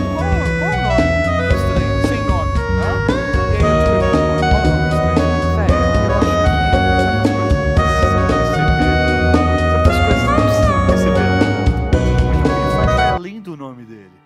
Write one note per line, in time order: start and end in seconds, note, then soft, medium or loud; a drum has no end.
0.00 0.13 F#2 medium
0.00 0.15 E3 medium
0.00 0.46 B3 medium
0.00 0.46 E4 medium
0.00 0.46 G#4 medium
0.00 0.24 C#5 medium
0.00 0.47 E5 medium
0.18 0.42 E2 medium
0.18 0.77 B4 medium
0.18 closed hi-hat medium
0.32 kick medium
0.45 0.68 E3 medium
0.45 closed hi-hat medium
0.72 0.95 B1 medium
0.72 0.87 F#5 medium
0.72 closed hi-hat medium
0.90 1.31 E5 medium
0.98 1.21 E2 medium
0.98 snare medium
0.98 closed hi-hat medium
1.24 1.48 F2 medium
1.24 closed hi-hat medium
1.29 1.42 D#5 medium
1.40 1.55 B4 loud
1.49 1.74 F#1 loud
1.49 1.70 A#3 medium
1.49 1.70 C#4 medium
1.49 1.70 F#4 medium
1.49 1.70 C#5 medium
1.49 kick loud
1.49 closed hi-hat medium
1.54 2.60 C#5 medium
1.75 2.23 G#1 medium
1.75 2.56 A#3 medium
1.75 2.56 C#4 medium
1.75 2.56 F#4 medium
1.75 2.56 C#5 medium
1.75 kick medium
1.75 closed hi-hat medium
2.04 snare medium
2.04 closed hi-hat medium
2.29 2.52 F#1 medium
2.29 kick medium
2.29 closed hi-hat medium
2.55 3.08 A#4 medium
2.55 kick medium
2.55 closed hi-hat medium
2.69 2.80 F#2 medium
2.82 2.94 F#1 medium
2.82 2.94 A#3 medium
2.82 2.94 F#4 medium
2.82 2.94 C#5 medium
2.82 closed hi-hat medium
2.95 3.06 G#1 medium
3.08 3.19 A#1 medium
3.08 3.19 A#3 medium
3.08 3.20 F#4 medium
3.08 3.19 C#5 medium
3.08 3.57 C#5 loud
3.08 snare loud
3.08 closed hi-hat medium
3.33 3.45 F#1 medium
3.33 3.50 A#3 medium
3.33 3.50 F#4 medium
3.33 3.50 C#5 loud
3.33 kick medium
3.33 closed hi-hat medium
3.47 3.58 F#1 medium
3.59 3.86 D#2 medium
3.59 4.34 D#3 medium
3.59 5.67 D#3 medium
3.59 5.66 F#3 medium
3.59 4.37 F#3 medium
3.59 3.80 A#3 medium
3.59 4.63 A#3 medium
3.59 3.80 D#4 medium
3.59 4.38 D#4 medium
3.59 5.66 F#4 medium
3.59 3.80 F#4 medium
3.59 4.38 A#4 medium
3.59 3.80 D#5 medium
3.59 3.98 D#5 medium
3.59 kick loud
3.59 crash loud
3.85 4.09 F#2 medium
3.85 4.64 A#3 medium
3.85 4.62 D#4 medium
3.85 3.92 E4 medium
3.85 4.65 A#4 medium
3.85 kick medium
3.85 closed hi-hat medium
3.92 4.63 F#4 medium
4.00 4.16 C#5 loud
4.00 closed hi-hat soft
4.12 4.47 D#2 medium
4.12 4.40 D#5 medium
4.12 snare medium
4.12 closed hi-hat medium
4.38 closed hi-hat medium
4.42 4.95 F#5 loud
4.51 4.63 C#2 medium
4.51 kick medium
4.63 4.98 D#2 loud
4.63 5.39 D#3 medium
4.63 5.41 F#3 medium
4.63 6.70 B3 medium
4.63 4.85 B3 medium
4.63 4.85 D#4 medium
4.63 5.41 D#4 medium
4.63 4.85 F#4 medium
4.63 5.42 B4 medium
4.63 4.86 D#5 medium
4.63 closed hi-hat medium
4.90 5.50 B3 medium
4.90 5.50 D#4 medium
4.90 5.50 F#4 soft
4.90 4.97 D5 medium
4.90 5.18 D#5 medium
4.90 closed hi-hat medium
4.97 5.54 D#5 medium
5.03 5.38 E2 medium
5.16 5.56 C#5 loud
5.16 snare loud
5.16 closed hi-hat medium
5.42 5.66 E2 medium
5.42 closed hi-hat medium
5.67 5.92 F2 medium
5.67 6.72 F3 medium
5.67 6.46 G#3 medium
5.67 5.88 B3 medium
5.67 6.72 C#4 medium
5.67 5.88 F4 medium
5.67 6.46 F4 medium
5.67 6.71 G#4 medium
5.67 5.88 G#4 medium
5.67 6.46 B4 medium
5.67 5.89 C#5 medium
5.67 6.06 D#5 loud
5.67 kick loud
5.67 closed hi-hat loud
5.83 closed hi-hat soft
5.93 6.18 G#2 medium
5.93 6.72 B3 medium
5.93 6.73 F4 medium
5.93 6.72 G#4 medium
5.93 6.73 D#5 medium
5.93 kick medium
5.93 closed hi-hat medium
6.09 6.23 C#5 medium
6.21 6.44 F2 medium
6.21 6.48 D#5 loud
6.21 snare loud
6.21 closed hi-hat medium
6.46 6.70 D#2 medium
6.46 7.24 F#5 loud
6.46 kick loud
6.46 closed hi-hat medium
6.72 7.07 F#2 medium
6.72 7.76 C#3 medium
6.72 8.79 F#3 medium
6.72 8.79 A#3 medium
6.72 6.93 A#3 medium
6.72 7.50 A#3 medium
6.72 6.94 C#4 medium
6.72 7.75 F#4 medium
6.72 6.93 F#4 medium
6.72 7.50 F#4 medium
6.72 6.94 C#5 medium
6.72 7.50 C#5 medium
6.72 kick medium
6.72 closed hi-hat medium
6.97 7.04 G#3 soft
6.97 7.58 C#4 medium
6.97 7.58 F#4 medium
6.97 7.58 C#5 medium
6.97 closed hi-hat medium
7.03 7.60 A#3 medium
7.12 7.46 G#2 medium
7.25 7.73 C#5 medium
7.25 7.73 C#6 medium
7.25 snare loud
7.25 closed hi-hat medium
7.50 7.74 D2 loud
7.50 kick medium
7.50 closed hi-hat medium
7.75 8.00 D#2 medium
7.75 9.83 D#3 medium
7.75 8.51 D#3 medium
7.75 7.96 A#3 medium
7.75 7.96 D#4 medium
7.75 8.54 D#4 medium
7.75 9.82 F#4 medium
7.75 7.97 F#4 medium
7.75 8.54 A#4 medium
7.75 7.97 D#5 medium
7.75 8.20 D#5 loud
7.75 8.54 F#5 medium
7.75 8.14 D#6 medium
7.75 kick loud
7.75 closed hi-hat loud
7.90 closed hi-hat soft
8.01 8.26 F#2 medium
8.01 8.80 A#3 medium
8.01 8.78 D#4 medium
8.01 8.79 F#4 medium
8.01 8.81 C#5 medium
8.01 kick loud
8.01 closed hi-hat medium
8.17 8.30 C#5 medium
8.17 8.30 C#6 medium
8.17 snare soft
8.29 8.52 A#1 medium
8.29 8.57 D#5 medium
8.29 snare medium
8.29 closed hi-hat medium
8.55 8.78 D#3 medium
8.55 9.37 F#5 loud
8.55 9.34 F#6 medium
8.55 closed hi-hat medium
8.68 kick medium
8.79 9.15 D#2 loud
8.79 9.55 D#3 medium
8.79 9.85 F#3 medium
8.79 9.01 B3 medium
8.79 9.58 B3 medium
8.79 10.88 B3 medium
8.79 9.01 D#4 medium
8.79 9.02 F#4 medium
8.79 9.58 F#4 medium
8.79 9.02 D#5 medium
8.79 9.58 D#5 medium
8.79 closed hi-hat medium
9.06 9.66 B3 medium
9.06 9.66 D#4 medium
9.06 9.67 F#4 medium
9.06 9.67 D#5 medium
9.06 closed hi-hat medium
9.20 9.54 E2 medium
9.34 9.86 D#5 loud
9.34 9.86 D#6 medium
9.34 snare loud
9.34 closed hi-hat loud
9.58 9.82 E2 loud
9.58 closed hi-hat medium
9.85 10.08 F2 medium
9.85 10.88 F3 medium
9.85 10.63 G#3 medium
9.85 10.05 B3 medium
9.85 10.88 C#4 medium
9.85 10.05 F4 medium
9.85 10.63 F4 medium
9.85 11.91 G#4 medium
9.85 10.05 G#4 medium
9.85 10.05 C#5 medium
9.85 10.63 C#5 medium
9.85 10.22 F6 medium
9.85 kick loud
9.85 closed hi-hat loud
9.89 10.24 F5 loud
9.98 closed hi-hat soft
10.09 10.34 A#2 loud
10.09 10.88 B3 medium
10.09 10.17 E4 medium
10.09 10.86 G#4 medium
10.09 10.87 C#5 medium
10.09 kick medium
10.09 closed hi-hat medium
10.16 10.92 F4 medium
10.25 10.72 D#5 loud
10.25 10.86 D#6 medium
10.25 closed hi-hat medium
10.37 10.71 G#2 loud
10.37 snare loud
10.37 closed hi-hat medium
10.63 kick medium
10.63 closed hi-hat medium
10.72 10.87 F#2 medium
10.72 10.92 C#5 loud
10.87 11.12 F#3 loud
10.87 11.91 F#3 medium
10.87 11.66 F#3 medium
10.87 11.09 A#3 medium
10.87 11.92 A#3 medium
10.87 11.92 C#4 medium
10.87 11.66 C#4 medium
10.87 11.09 F#4 medium
10.87 11.09 G#4 medium
10.87 11.66 A#4 loud
10.87 11.10 C#5 loud
10.87 11.16 C#6 medium
10.87 kick medium
10.87 closed hi-hat medium
10.92 11.21 C#5 medium
11.13 11.40 F#2 medium
11.13 11.73 A#3 medium
11.13 11.74 F#4 medium
11.13 11.74 G#4 medium
11.13 11.74 C#5 medium
11.13 11.68 F#6 medium
11.13 snare soft
11.13 closed hi-hat medium
11.19 11.69 F#5 loud
11.40 11.63 G#2 medium
11.40 snare loud
11.40 closed hi-hat medium
11.66 11.78 A#1 medium
11.66 kick loud
11.66 closed hi-hat medium
11.92 12.27 B1 loud
11.92 12.66 B2 medium
11.92 13.18 D#3 medium
11.92 13.18 F#3 medium
11.92 13.18 B3 medium
11.92 12.71 D#4 medium
11.92 13.18 D#4 medium
11.92 12.72 F#4 medium
11.92 13.18 F#4 medium
11.92 13.18 B4 medium
11.92 12.72 B4 loud
11.92 13.18 F#5 medium
11.92 kick loud
11.92 crash loud
12.06 closed hi-hat soft
12.18 kick medium
12.18 closed hi-hat medium
12.32 12.43 D#2 medium
12.32 snare soft
12.45 12.68 C#2 medium
12.45 12.83 C#5 medium
12.45 snare medium
12.45 closed hi-hat medium
12.70 12.93 B1 medium
12.70 closed hi-hat medium
12.84 12.98 D#5 medium
12.84 kick medium
12.97 13.10 F#5 loud
12.97 closed hi-hat medium
13.10 muted fingered electric bass stroke soft